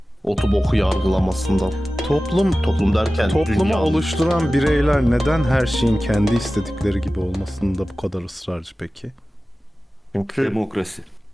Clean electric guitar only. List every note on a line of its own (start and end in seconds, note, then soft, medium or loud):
0.38 0.91 D#5 loud
0.92 1.45 C5 loud
1.45 1.98 A#4 medium
1.99 2.52 C5 medium
2.52 3.07 A#4 loud
3.06 3.31 G#4 medium
3.33 4.05 G4 medium
4.05 4.36 F4 medium
4.66 5.20 C#5 loud
5.20 5.70 C5 loud
5.74 6.27 A#4 medium
6.27 6.54 C#5 loud
6.54 8.37 C5 medium